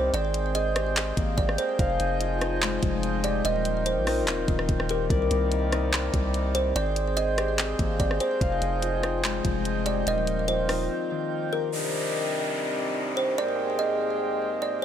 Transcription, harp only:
0.00 0.96 C4 medium
0.00 2.11 D4 medium
0.00 1.81 D#4 loud
0.00 1.02 A#4 medium
0.00 0.13 C5 medium
0.00 0.32 D5 loud
0.13 2.11 C5 loud
0.55 2.83 G#4 medium
0.75 2.68 G4 medium
0.97 3.97 C4 medium
1.17 4.39 A#3 medium
1.58 3.70 A#4 medium
1.80 3.46 F5 loud
2.21 3.86 F4 medium
2.41 4.06 D#4 loud
2.62 3.50 G#3 medium
2.83 3.50 F3 medium
3.24 4.89 G4 loud
3.45 5.15 D#5 loud
3.86 6.38 F4 medium
4.07 5.15 D#4 loud
4.28 6.13 C4 medium
4.49 5.15 D#3 medium
4.90 7.23 G4 medium
5.09 6.94 D5 loud
5.52 7.64 A#4 medium
5.72 8.43 D#4 loud
5.94 8.73 D4 medium
6.14 7.58 C4 medium
6.55 6.75 C5 medium
6.76 8.74 C5 loud
7.17 9.45 G#4 medium
7.38 9.30 G4 medium
7.59 10.59 C4 medium
7.79 11.01 A#3 medium
8.20 10.32 A#4 medium
8.42 10.08 F5 loud
8.82 10.48 F4 medium
9.03 10.68 D#4 loud
9.24 10.12 G#3 medium
9.45 10.12 F3 medium
9.86 11.51 G4 medium
10.07 11.85 D#5 loud
10.48 13.01 F4 medium
10.68 13.39 D#4 loud
10.89 13.89 C4 medium
11.11 11.77 D#3 medium
11.52 13.87 G4 medium

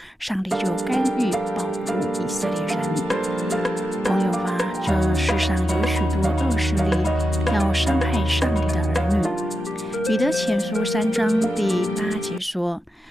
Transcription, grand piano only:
0.51 0.84 G3 medium
0.51 0.84 D4 medium
0.51 0.84 A4 medium
0.51 0.84 A#4 medium
0.51 0.84 F5 medium
0.92 1.25 G3 medium
0.92 1.25 D4 medium
0.92 1.25 A4 medium
0.92 1.25 A#4 medium
0.92 1.25 G5 medium
1.33 1.77 G3 medium
1.33 1.77 D4 medium
1.33 1.77 A4 medium
1.33 1.77 A#4 medium
1.33 1.77 F5 medium
1.87 2.31 G3 medium
1.87 2.31 D4 medium
1.87 2.32 A4 medium
1.87 2.32 A#4 medium
1.87 2.32 F5 medium
2.42 2.64 G3 medium
2.42 2.64 D4 medium
2.42 2.64 A4 medium
2.42 2.64 A#4 medium
2.42 2.64 D5 medium
2.69 3.02 G3 medium
2.69 3.02 D4 medium
2.69 3.02 A4 medium
2.69 3.02 A#4 medium
2.69 3.02 F5 medium
3.11 3.43 G3 medium
3.11 3.43 D4 medium
3.11 3.43 A4 medium
3.11 3.43 A#4 medium
3.11 3.44 C5 medium
3.51 3.95 G3 medium
3.51 3.95 D4 medium
3.51 3.95 A4 medium
3.51 3.95 A#4 medium
3.51 3.95 F5 medium
4.06 4.49 G3 medium
4.06 4.50 D4 medium
4.06 4.50 A4 medium
4.06 4.50 A#4 medium
4.06 4.33 G5 medium
4.06 4.31 A#5 medium
4.33 4.84 F5 medium
4.33 4.46 D6 medium
4.47 4.59 C6 medium
4.61 4.74 A#5 medium
4.75 5.00 G5 medium
4.87 5.20 D#3 medium
4.87 5.20 D#4 medium
4.87 5.20 F#4 medium
4.87 5.20 C#5 medium
4.87 5.21 F5 medium
5.29 5.61 D#3 medium
5.29 5.61 D#4 medium
5.29 5.61 F#4 medium
5.29 5.61 C#5 medium
5.29 5.62 F5 medium
5.69 6.13 D#3 medium
5.69 6.13 D#4 medium
5.69 6.13 F#4 medium
5.69 6.13 C#5 medium
5.69 6.14 F#5 medium
6.23 6.68 D#3 medium
6.23 6.68 D#4 medium
6.23 6.68 F#4 medium
6.23 6.68 C#5 medium
6.23 6.68 F5 medium
6.78 7.00 D#3 medium
6.78 7.00 D#4 medium
6.78 7.00 F#4 medium
6.78 7.00 C#5 medium
6.78 7.01 F5 medium
7.05 7.38 D#3 medium
7.05 7.38 D#4 medium
7.05 7.38 F#4 medium
7.05 7.39 C#5 medium
7.05 7.39 D#5 medium
7.47 7.79 D#3 medium
7.47 7.79 D#4 medium
7.47 7.80 F#4 medium
7.47 7.80 C#5 medium
7.47 7.80 F5 medium
7.87 8.31 D#3 medium
7.87 8.31 D#4 medium
7.87 8.31 F#4 medium
7.87 8.31 C#5 medium
7.87 8.32 F5 loud
8.42 8.86 D#3 medium
8.42 8.86 D#4 medium
8.42 8.86 F#4 medium
8.42 8.86 C#5 medium
8.42 8.86 D#5 medium
8.96 9.18 D#3 medium
8.96 9.18 D#4 medium
8.96 9.18 F#4 medium
8.96 9.19 C#5 medium
8.96 9.19 F5 medium
9.23 11.37 G3 medium
9.23 11.38 D4 medium
9.23 11.38 A#4 medium
9.23 11.38 F5 medium
9.23 11.38 A5 medium
11.41 12.38 G3 medium
11.41 12.38 D4 medium
11.41 12.38 A4 medium
11.41 12.38 A#4 medium
11.41 12.38 F5 medium

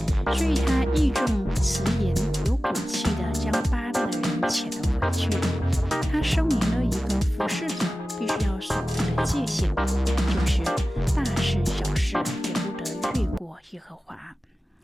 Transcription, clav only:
0.26 0.33 D4 loud
0.26 0.33 F4 loud
0.26 0.33 G4 loud
0.26 0.33 A#4 loud
1.15 1.26 D4 medium
1.15 1.26 F4 medium
1.15 1.26 G4 medium
1.15 1.26 C5 loud
2.64 2.70 D4 loud
2.64 2.70 F4 medium
2.64 2.70 G4 medium
2.64 2.70 C5 loud
3.53 3.60 D4 medium
3.53 3.60 F4 medium
3.53 3.60 G4 medium
3.53 3.59 C5 loud
3.95 4.04 D4 medium
3.95 4.04 F4 medium
3.95 4.04 G4 medium
3.95 4.05 C5 loud
4.43 4.49 D4 loud
4.43 4.49 F4 medium
4.43 4.49 G4 medium
4.43 4.49 C5 loud
5.02 5.08 D#4 loud
5.02 5.08 G4 medium
5.02 5.08 A#4 medium
5.02 5.08 C5 loud
5.91 6.01 D#4 medium
5.91 6.01 G4 medium
5.91 6.01 A#4 medium
5.91 6.01 D#5 loud
7.40 7.46 D#4 loud
7.40 7.46 G4 medium
7.40 7.46 G#4 medium
7.40 7.46 C5 loud
8.29 8.35 D#4 medium
8.29 8.35 G4 medium
8.29 8.35 G#4 medium
8.29 8.35 C5 loud
8.70 8.80 D#4 loud
8.70 8.80 G4 medium
8.70 8.80 G#4 medium
8.70 8.80 C5 loud
9.18 9.24 D#4 loud
9.18 9.24 G4 medium
9.18 9.24 G#4 medium
9.18 9.24 C5 loud
9.77 9.83 D4 loud
9.77 9.83 F4 medium
9.77 9.83 G4 medium
9.77 9.83 A#4 loud
10.66 10.76 D4 medium
10.66 10.76 F4 medium
10.66 10.76 G4 medium
10.66 10.76 C5 loud
12.15 12.21 D4 loud
12.15 12.21 F4 medium
12.15 12.21 G4 medium
12.15 12.21 C5 loud
13.03 13.10 D4 medium
13.03 13.10 F4 medium
13.03 13.10 G4 medium
13.03 13.10 C5 loud

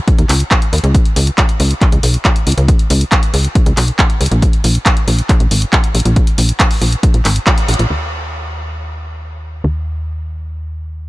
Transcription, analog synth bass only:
0.18 0.26 D#2 medium
0.29 0.44 C#2 medium
0.73 0.80 D#2 medium
0.84 0.98 C#2 loud
1.16 1.30 C#2 loud
1.60 1.74 C#2 medium
1.92 1.99 C#2 medium
2.03 2.17 B1 medium
2.47 2.54 C#2 medium
2.58 2.72 C#2 loud
2.90 3.04 C#2 loud
3.34 3.48 C#2 medium
3.66 3.73 C#2 medium
3.77 3.91 B1 medium
4.21 4.28 C#2 medium
4.31 4.46 A#1 loud
4.64 4.78 A#1 loud
5.08 5.22 A#1 medium
5.40 5.47 A#1 medium
5.51 5.65 G#1 medium
5.95 6.02 A#1 medium
6.05 6.20 A#1 loud
6.38 6.52 A#1 loud
6.81 6.96 A#1 medium
7.14 7.21 A#1 medium
7.25 7.39 G#1 medium
7.68 7.76 A#1 medium
7.79 7.86 A#1 medium
7.90 9.62 D#2 medium
9.64 11.08 D#2 medium

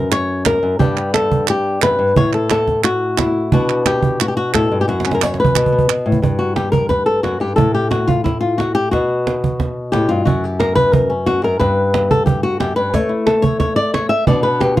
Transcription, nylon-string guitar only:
0.00 0.61 F#2 medium
0.00 0.12 A#4 medium
0.12 0.46 C#5 loud
0.46 0.79 A#4 medium
0.63 0.79 F#2 medium
0.79 1.82 G2 medium
0.79 2.14 G3 soft
0.79 0.96 B3 soft
0.79 2.15 D4 soft
0.79 1.13 G4 medium
0.97 2.14 B3 soft
1.14 1.48 A4 medium
1.50 1.82 G4 medium
1.82 1.98 F#2 medium
1.82 2.17 B4 loud
1.99 2.16 G2 medium
2.16 3.50 A2 medium
2.16 2.34 C#5 loud
2.34 2.50 A4 medium
2.51 2.84 A4 medium
2.84 3.52 F#4 medium
3.17 3.52 E4 medium
3.52 4.88 B2 medium
3.52 4.87 B3 soft
3.52 4.87 D4 soft
3.52 3.86 F#4 medium
3.86 4.20 G4 medium
4.22 4.28 F#4 medium
4.28 4.35 G4 medium
4.37 4.54 F#4 medium
4.54 4.71 A2 medium
4.54 4.80 A4 medium
4.72 4.87 G2 medium
4.81 4.88 G4 medium
4.88 5.56 F#2 medium
4.88 5.14 F#4 medium
5.06 5.54 C#4 soft
5.14 5.23 A#4 medium
5.23 5.39 C#5 loud
5.40 6.24 B4 medium
5.56 5.89 B2 medium
5.72 6.21 B3 soft
5.90 6.07 B2 medium
6.06 6.22 A2 medium
6.22 7.23 G2 medium
6.39 6.55 F#4 medium
6.56 6.71 G4 medium
6.72 6.89 A#4 medium
6.89 7.06 B4 medium
7.06 7.23 A4 medium
7.23 7.40 F#2 medium
7.23 7.40 F#4 medium
7.40 7.56 G2 medium
7.40 7.55 G4 medium
7.56 8.90 A2 medium
7.56 7.74 A4 medium
7.75 7.90 G4 medium
7.91 8.08 F#4 medium
8.07 8.24 F4 medium
8.24 8.40 E4 medium
8.41 8.58 F4 medium
8.58 8.74 F#4 medium
8.75 8.91 G4 loud
8.91 10.26 B2 medium
8.91 9.59 F#4 medium
9.92 10.10 A2 medium
9.92 10.09 G4 medium
10.09 10.26 G2 medium
10.09 10.26 F4 medium
10.25 11.42 F#2 medium
10.25 10.43 F#4 medium
10.44 10.60 G4 medium
10.60 10.75 A#4 medium
10.75 10.93 B4 loud
10.93 11.10 A#4 medium
11.10 11.27 C#4 medium
11.26 11.43 F#4 medium
11.43 11.60 F#2 medium
11.43 11.59 A#4 medium
11.59 12.60 G2 medium
11.59 12.10 B4 medium
12.11 12.25 A4 medium
12.26 12.43 G4 medium
12.43 12.60 F#4 medium
12.60 12.77 F#2 medium
12.60 12.76 G4 medium
12.76 12.94 G2 medium
12.76 12.94 B4 loud
12.94 14.25 A3 medium
12.94 13.11 C#5 loud
13.09 13.27 E4 soft
13.26 13.44 A4 medium
13.42 13.58 C#5 loud
13.60 13.76 C#5 medium
13.76 13.93 D5 loud
13.94 14.09 C#5 loud
14.09 14.27 E5 loud
14.27 14.80 B2 medium
14.27 14.80 B3 medium
14.27 14.80 D4 soft
14.27 14.43 D5 medium
14.43 14.60 B4 medium
14.60 14.77 G4 loud

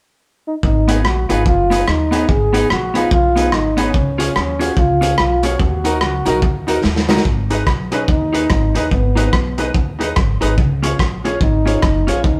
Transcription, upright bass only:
0.64 1.05 G#1 medium
1.05 1.27 A#1 medium
1.31 1.46 G#1 medium
1.46 1.81 F#1 loud
1.88 2.23 D#2 medium
2.29 2.64 G#1 medium
2.71 3.06 A#1 medium
3.12 3.54 B1 medium
3.54 3.89 G#1 medium
3.94 4.30 C#2 loud
4.36 4.71 D#2 medium
4.77 5.12 C#2 loud
5.20 5.54 B1 medium
5.60 6.02 D#2 loud
6.02 6.23 C#2 medium
6.27 6.40 B1 loud
6.42 6.78 D#2 loud
6.84 7.19 D#2 medium
7.26 7.61 G#1 medium
7.67 8.02 B1 medium
8.08 8.44 D#2 loud
8.51 8.72 G#1 loud
8.92 9.27 G#1 loud
9.33 9.68 B1 medium
9.75 10.10 D#2 medium
10.17 10.38 G#1 medium
10.42 10.56 G#1 medium
10.58 10.93 C#2 loud
11.00 11.35 A#1 medium
11.41 11.76 G#1 loud
11.83 12.04 F#1 medium
12.08 12.22 A#1 medium
12.24 12.39 D#2 loud

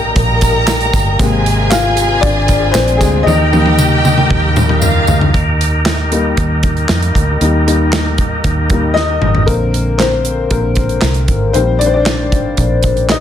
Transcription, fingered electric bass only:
0.00 0.12 A#1 loud
0.16 0.90 A#1 loud
0.94 1.18 G1 medium
1.20 2.19 G#1 loud
2.23 2.71 G#1 loud
2.74 2.99 A#1 medium
3.01 3.25 D2 medium
3.26 4.26 D#2 loud
4.31 5.04 D#2 loud
5.08 5.32 D2 medium
5.34 6.33 D#2 medium
6.38 6.86 D#2 loud
6.90 7.13 F2 medium
7.15 7.39 D2 medium
7.41 8.40 D#2 loud
8.44 9.18 D#2 medium
9.22 9.46 G#1 medium
9.48 10.47 A#1 loud
10.51 10.99 A#1 medium
11.03 11.27 C2 medium
11.28 11.53 G#1 medium
11.55 12.54 A#1 medium
12.58 13.21 A#1 medium

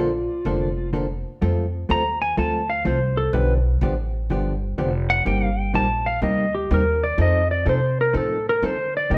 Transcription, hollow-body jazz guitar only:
0.46 0.68 D3 medium
0.46 0.68 F3 medium
0.46 0.68 A#3 medium
0.46 0.69 D4 medium
0.46 0.69 A4 medium
0.93 1.05 D3 medium
0.93 1.05 F3 medium
0.93 1.05 A#3 medium
0.93 1.05 D4 medium
0.93 1.05 A4 medium
1.42 1.64 F3 medium
1.42 1.64 A3 medium
1.42 1.65 C4 medium
1.42 1.65 F4 medium
1.42 1.65 A4 medium
1.89 2.01 F3 medium
1.89 2.01 A3 medium
1.89 2.02 C4 medium
1.89 2.02 F4 medium
1.89 2.02 A4 medium
2.37 2.60 F3 medium
2.37 2.60 A3 medium
2.37 2.60 C4 medium
2.37 2.61 F4 medium
2.37 2.61 A4 medium
2.85 2.97 F3 medium
2.85 2.97 A3 medium
2.85 2.98 C4 medium
2.85 2.98 F4 medium
2.85 2.98 A4 medium
3.34 3.57 D3 medium
3.34 3.57 F3 medium
3.34 3.57 B3 medium
3.34 3.57 D4 medium
3.34 3.57 G4 medium
3.82 3.94 D3 medium
3.82 3.94 F3 medium
3.82 3.94 B3 medium
3.82 3.94 D4 medium
3.82 3.94 G4 medium
4.30 4.53 D3 medium
4.30 4.53 F3 medium
4.30 4.53 B3 medium
4.30 4.53 D4 medium
4.30 4.53 G4 medium
4.78 4.90 D3 medium
4.78 4.90 F3 medium
4.78 4.90 B3 medium
4.78 4.90 D4 medium
4.78 4.90 G4 medium
5.25 5.48 C3 medium
5.25 5.49 G3 medium
5.25 5.49 A#3 medium
5.25 5.49 D#4 medium
5.25 5.49 G4 medium
5.74 5.86 C3 medium
5.74 5.86 G3 medium
5.74 5.86 A#3 medium
5.74 5.86 D#4 medium
5.74 5.86 G4 medium
6.22 6.45 C3 medium
6.22 6.45 G3 medium
6.22 6.45 A#3 medium
6.22 6.45 D#4 medium
6.22 6.45 G4 medium
6.71 6.82 C3 medium
6.71 6.83 G3 medium
6.71 6.83 A#3 medium
6.71 6.83 D#4 medium
6.71 6.83 G4 medium
7.18 7.41 F3 medium
7.18 7.41 C4 medium
7.18 7.41 D#4 medium
7.18 7.41 A4 medium
7.66 7.78 F3 medium
7.66 7.78 C4 medium
7.66 7.79 D#4 medium
7.66 7.79 A4 medium
8.13 8.37 F3 medium
8.13 8.37 C4 medium
8.13 8.37 D#4 medium
8.13 8.37 A4 medium
8.63 8.75 F3 medium
8.63 8.75 C4 medium
8.63 8.75 D#4 medium
8.63 8.75 A4 medium
9.10 9.17 C3 medium
9.10 9.17 G3 medium
9.10 9.17 A#3 medium
9.10 9.17 D#4 medium
9.10 9.17 G4 medium

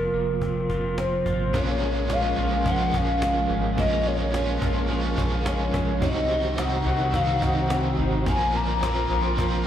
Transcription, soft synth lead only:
0.00 0.99 A#4 medium
1.00 1.59 C5 medium
1.57 2.14 C#5 loud
2.13 2.39 F5 loud
2.42 2.72 F5 loud
2.71 2.99 F#5 loud
2.97 3.52 F5 loud
3.79 4.08 D#5 loud
4.07 5.19 C#5 loud
5.46 6.04 C#5 medium
6.02 6.60 D#5 loud
6.58 6.86 F#5 loud
6.87 7.16 F#5 loud
7.15 7.44 F5 loud
7.42 7.99 F#5 loud
8.28 8.57 G#5 loud
8.56 9.67 A#5 loud

